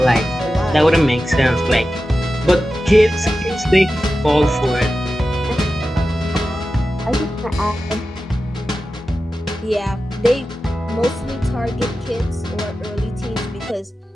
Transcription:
Already playing: fingered electric bass B1, steel-string acoustic guitar B2 D#3 D#4 F#4, grand piano D#4 F#4 B4 D#5, fiddle D#5
0.01 steel-string acoustic guitar B3, snare
0.08 snare
0.15 steel-string acoustic guitar D#3, pedal steel guitar F#4 B4 D#5, kick, snare, hi-hat pedal
0.39 steel-string acoustic guitar D#4, fiddle C#5, snare
0.55 fingered electric bass F#1, steel-string acoustic guitar F#2, kick, snare
0.67 snare
0.78 fiddle B4, snare
0.87 snare
0.94 steel-string acoustic guitar D#3 B3, kick, snare, hi-hat pedal
1.18 steel-string acoustic guitar D#4, snare
1.31 steel-string acoustic guitar E2, fingered electric bass E2, grand piano E4 G#4 B4 E5, pedal steel guitar G#4 B4 D#5, fiddle B4, kick, snare
1.44 snare
1.54 steel-string acoustic guitar G#3, pedal steel guitar E5, snare
1.64 snare
1.71 steel-string acoustic guitar E3, kick, snare, hi-hat pedal
1.92 steel-string acoustic guitar B3, fiddle E5, snare
2.07 fingered electric bass B1, steel-string acoustic guitar B2, fiddle E5, kick, snare
2.21 snare
2.34 snare
2.41 snare
2.46 fiddle C#5, kick, snare, hi-hat pedal
2.50 steel-string acoustic guitar E3 G#3
2.71 steel-string acoustic guitar B3, fiddle B4, snare
2.85 fingered electric bass E2, steel-string acoustic guitar E2, fiddle G#5, kick, snare
2.99 snare
3.11 steel-string acoustic guitar G#3, snare
3.26 kick, snare, hi-hat pedal
3.49 steel-string acoustic guitar B3, fiddle F#5, snare
3.65 fingered electric bass D#2, steel-string acoustic guitar B2, kick, snare
3.88 fiddle E5, snare
3.96 snare
4.03 fingered electric bass C#2, steel-string acoustic guitar G#2, kick, snare, hi-hat pedal
4.27 steel-string acoustic guitar A2, fiddle B4, snare
4.41 fingered electric bass B1, steel-string acoustic guitar B2, grand piano D#4 F#4 B4 D#5, pedal steel guitar F#4 B4 E5, kick, snare
4.63 steel-string acoustic guitar B3, pedal steel guitar D#5, fiddle F#5, snare
4.74 snare
4.80 fingered electric bass B1, steel-string acoustic guitar D#3, fiddle D#5, kick, snare, hi-hat pedal
5.05 steel-string acoustic guitar F#4, snare
5.19 fingered electric bass C#2, steel-string acoustic guitar F#2, fiddle B4, kick, snare
5.32 snare
5.43 snare
5.51 snare
5.58 fingered electric bass D#2, steel-string acoustic guitar C#3, fiddle D#5, kick, snare, hi-hat pedal
5.81 steel-string acoustic guitar D#3, grand piano D#4 F#4 B4 D#5, fiddle E5, snare
5.95 steel-string acoustic guitar E2, fingered electric bass E2, grand piano E4 G#4 B4 E5, kick, snare
6.09 snare
6.21 steel-string acoustic guitar G#3, snare
6.28 snare
6.35 steel-string acoustic guitar E3, pedal steel guitar F#4 B4 D#5, kick, snare, hi-hat pedal
6.57 steel-string acoustic guitar B3, pedal steel guitar G#4 E5, snare
6.74 fingered electric bass B1, steel-string acoustic guitar B2, kick, snare
6.99 snare
7.13 steel-string acoustic guitar E3 G#3, kick, snare, hi-hat pedal
7.37 steel-string acoustic guitar B3, snare
7.52 steel-string acoustic guitar E2 E3 G#3 B3 G#4, fingered electric bass E2, kick, snare, crash
7.76 steel-string acoustic guitar G#3, snare
7.91 steel-string acoustic guitar E3, snare, hi-hat pedal
8.15 steel-string acoustic guitar B3, snare
8.30 fingered electric bass B1, steel-string acoustic guitar B2, kick, snare
8.54 steel-string acoustic guitar G#4, snare
8.69 steel-string acoustic guitar E3, snare, hi-hat pedal
8.93 snare
9.08 fingered electric bass E2, steel-string acoustic guitar E2, kick, snare
9.32 steel-string acoustic guitar G#3, snare
9.47 steel-string acoustic guitar E3, snare, hi-hat pedal
9.72 steel-string acoustic guitar B3, snare
9.86 fingered electric bass B1, steel-string acoustic guitar B2, kick, snare
10.11 steel-string acoustic guitar G#4, snare
10.25 steel-string acoustic guitar E3, snare, hi-hat pedal
10.49 snare
10.64 steel-string acoustic guitar E2, fingered electric bass E2, pedal steel guitar G#4 B4 E5, kick, snare
10.88 steel-string acoustic guitar G#3, snare
11.03 steel-string acoustic guitar E3, snare, hi-hat pedal
11.26 steel-string acoustic guitar B3, snare
11.42 fingered electric bass B1, steel-string acoustic guitar B2, kick, snare
11.66 steel-string acoustic guitar G#4, snare
11.81 steel-string acoustic guitar E3, snare, hi-hat pedal
12.05 snare
12.13 snare
12.20 steel-string acoustic guitar E2, fingered electric bass E2, kick, snare
12.44 steel-string acoustic guitar G#3, snare
12.59 steel-string acoustic guitar E3, snare, hi-hat pedal
12.83 steel-string acoustic guitar B3, snare
12.97 fingered electric bass B1, steel-string acoustic guitar B2, kick, snare
13.22 steel-string acoustic guitar G#4, snare
13.36 steel-string acoustic guitar E3, snare, hi-hat pedal
13.60 fiddle E5, snare
13.68 fiddle F#5

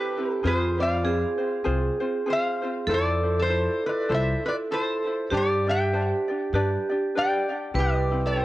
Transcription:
Already playing: ukulele C4 E4 G4 B4, resonator guitar played with a steel bar G4 B4, vibraphone G4
0.18 ukulele C4 E4 B4
0.32 resonator guitar played with a steel bar A4
0.43 upright bass F2, ukulele C4 F4 G#4 C5, vibraphone F4, resonator guitar played with a steel bar G#4
0.47 resonator guitar played with a steel bar C5
0.79 ukulele C4 F4 C5, resonator guitar played with a steel bar D5 F5
1.04 ukulele C4 F4 G#4 C5, vibraphone G#4
1.38 ukulele C4 F4 C5
1.64 upright bass C2, ukulele C4 F4 G#4 C5
2.00 ukulele C4 F4 C5
2.26 ukulele C4 F4 G#4 C5
2.30 resonator guitar played with a steel bar C5 F5
2.62 ukulele C4 F4 C5
2.87 upright bass F2, ukulele E4 F4 A4 C5, vibraphone A4, resonator guitar played with a steel bar A4
2.94 resonator guitar played with a steel bar D5
3.23 ukulele E4 F4 C5
3.39 resonator guitar played with a steel bar A4 C5
3.49 ukulele E4 F4 A4 C5
3.86 ukulele E4 F4, resonator guitar played with a steel bar B4 D5
4.09 upright bass C2, ukulele E4 F4 A4 C5, resonator guitar played with a steel bar C5
4.14 resonator guitar played with a steel bar E5
4.46 ukulele E4 F4, resonator guitar played with a steel bar B4 D5
4.71 ukulele E4 F4 A4 C5, resonator guitar played with a steel bar A4 C5
5.06 ukulele E4 F4 C5
5.30 upright bass G2, ukulele D4 G4 C5 D5, vibraphone G4, resonator guitar played with a steel bar G4
5.37 resonator guitar played with a steel bar D5
5.67 ukulele D4 G4 D5, resonator guitar played with a steel bar E5 G5
5.93 ukulele D4 G4 C5 D5
6.28 ukulele D4 G4 D5
6.53 upright bass G2, ukulele D4 G4 B4 D5, vibraphone G4
6.90 ukulele D4 G4 D5
7.15 ukulele D4 G4 B4 D5, resonator guitar played with a steel bar D5 G5
7.49 ukulele D4 G4 D5
7.74 upright bass C2, ukulele C4 E4 G4, vibraphone B4
7.79 resonator guitar played with a steel bar G4 D5
8.11 ukulele C4 E4
8.26 resonator guitar played with a steel bar A4 C5
8.36 ukulele C4 E4 G4

